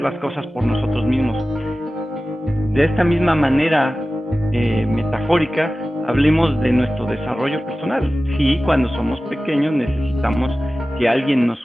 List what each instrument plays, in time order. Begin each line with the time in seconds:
Already playing: clean electric guitar D3 F3 D4 G#4
0.60 fingered electric bass G#1, clean electric guitar G#2 D#3 C4 D#4 G#4
0.93 clean electric guitar C4
1.22 clean electric guitar C4
1.39 clean electric guitar D#4
1.55 clean electric guitar A#4
1.87 clean electric guitar C4
2.16 clean electric guitar D#3
2.47 fingered electric bass G#1, clean electric guitar G#2
2.80 clean electric guitar C4
3.10 clean electric guitar D#4
3.41 clean electric guitar A#4
3.72 clean electric guitar C4
4.01 clean electric guitar D#3
4.31 fingered electric bass G#1, clean electric guitar G#2
4.64 clean electric guitar C4
4.94 clean electric guitar D#4
5.25 clean electric guitar A#4
5.55 clean electric guitar C4
5.84 clean electric guitar D#3
6.14 fingered electric bass G#1, clean electric guitar G#2
6.46 clean electric guitar C4
6.77 clean electric guitar D#4
7.08 clean electric guitar A#4
7.40 clean electric guitar C4
7.70 clean electric guitar D#3
8.01 fingered electric bass C#2, clean electric guitar C#3
8.33 clean electric guitar G#3
8.64 clean electric guitar E4
8.95 clean electric guitar A#4
9.26 clean electric guitar G#3
9.57 clean electric guitar E3
9.87 fingered electric bass C#2, clean electric guitar C#3
10.18 clean electric guitar G#3
10.49 clean electric guitar E4
10.80 clean electric guitar A#4
11.11 clean electric guitar G#3
11.41 clean electric guitar E3